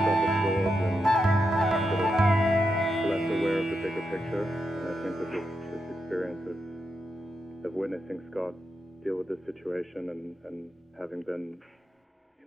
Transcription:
0.00 0.52 E2 medium
0.00 1.03 B2 medium
0.00 0.03 E3 medium
0.00 1.54 E3 medium
0.00 0.47 A5 loud
0.28 tabla na medium
0.28 tabla ge medium
0.47 tabla te medium
0.53 3.68 E2 medium
0.53 tabla ge medium
0.66 tabla tin medium
0.66 tabla ge medium
1.03 2.19 B2 medium
1.03 1.17 A5 loud
1.03 tabla na medium
1.15 1.24 F#5 loud
1.15 tabla na medium
1.24 1.34 E5 medium
1.24 tabla na loud
1.24 tabla ge loud
1.52 2.04 E3 medium
1.52 1.65 A5 loud
1.52 tabla na medium
1.61 1.72 F#5 loud
1.61 tabla na medium
1.71 1.77 E5 medium
1.71 tabla na loud
1.71 tabla ge loud
1.76 1.79 D5 medium
1.76 1.82 E5 medium
2.00 2.10 A5 medium
2.00 tabla na medium
2.04 2.70 E3 medium
2.10 2.19 F#5 loud
2.10 tabla na medium
2.19 4.19 B2 medium
2.19 3.30 E5 loud
2.19 tabla na loud
2.19 tabla ge loud
2.70 3.20 E3 medium
3.20 10.35 E3 medium
3.69 10.84 E2 medium
4.19 11.34 B2 medium

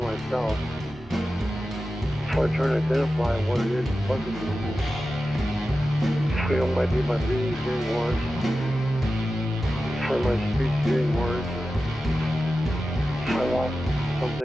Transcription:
0.00 0.45 D1 medium
0.00 0.48 D2 loud
0.19 ride medium
0.49 0.78 D#1 medium
0.49 0.78 D#2 loud
0.49 kick loud
0.49 ride medium
0.79 1.09 D1 medium
0.79 1.04 D2 medium
0.79 ride medium
1.10 1.39 F1 medium
1.10 1.40 F2 loud
1.10 snare loud
1.10 ride medium
1.40 1.98 G#1 medium
1.40 2.02 G#2 medium
1.40 kick loud
1.40 ride medium
1.71 ride medium
2.02 2.31 D1 medium
2.02 2.32 D2 medium
2.02 kick loud
2.02 ride medium
2.32 3.21 D#1 medium
2.32 3.24 D#2 loud
2.32 kick loud
2.32 ride medium
2.63 ride medium
2.94 ride loud
3.24 3.53 G1 medium
3.24 3.54 G2 loud
3.24 kick loud
3.24 ride medium
3.55 3.84 C2 medium
3.55 3.85 C3 loud
3.55 snare loud
3.55 ride medium
3.86 4.14 G1 medium
3.86 4.16 G2 loud
3.86 kick loud
3.86 ride medium
4.03 snare soft
4.16 4.73 A1 loud
4.16 4.77 A2 loud
4.16 high tom medium
4.33 snare medium
4.47 mid tom medium
4.62 floor tom medium
4.77 5.34 D1 medium
4.77 5.38 D2 loud
4.77 kick loud
4.77 crash loud
4.77 crash medium
5.38 5.67 G#1 medium
5.38 5.68 G#2 loud
5.38 kick loud
5.38 crash medium
5.69 6.26 D1 medium
5.69 6.29 D2 loud
5.69 kick loud
6.00 snare loud
6.00 crash medium
6.29 6.86 F1 medium
6.29 6.89 F2 loud
6.29 kick loud
6.61 crash medium
6.90 7.19 D1 loud
6.90 7.20 D2 loud
6.90 kick loud
7.20 7.49 A1 loud
7.20 7.50 A2 loud
7.20 kick loud
7.20 crash medium
7.51 8.08 D1 loud
7.51 8.11 D2 loud
7.81 crash medium
8.11 8.40 D#1 medium
8.11 8.42 D#2 loud
8.11 kick loud
8.41 8.99 C2 medium
8.41 9.02 C3 loud
8.41 snare loud
8.41 crash medium
9.02 9.59 A1 loud
9.02 9.63 A2 loud
9.02 kick loud
9.02 crash medium
9.62 10.20 D1 loud
9.62 10.23 D2 loud
9.62 kick loud
9.62 crash medium
10.23 10.52 G#1 loud
10.23 10.54 G#2 loud
10.23 kick loud
10.23 crash medium
10.53 11.10 D1 medium
10.53 11.14 D2 loud
10.53 kick loud
10.83 snare loud
10.83 crash medium
11.14 11.71 F1 medium
11.14 11.74 F2 loud
11.14 kick loud
11.44 crash medium
11.74 12.03 D1 loud
11.74 12.05 D2 loud
11.74 kick loud
11.74 snare soft
12.04 12.62 D#1 medium
12.04 12.65 D#2 loud
12.04 kick loud
12.04 crash medium
12.65 12.94 F1 medium
12.65 12.96 F2 loud
12.65 kick loud
12.65 crash medium
12.96 13.24 D1 medium
12.96 13.26 D2 loud
12.96 kick loud
13.25 13.82 F1 medium
13.25 13.86 F2 loud
13.25 snare loud
13.25 crash medium
13.86 14.40 D1 loud
13.86 14.40 D2 loud
13.86 kick loud
13.86 crash medium
14.19 snare soft

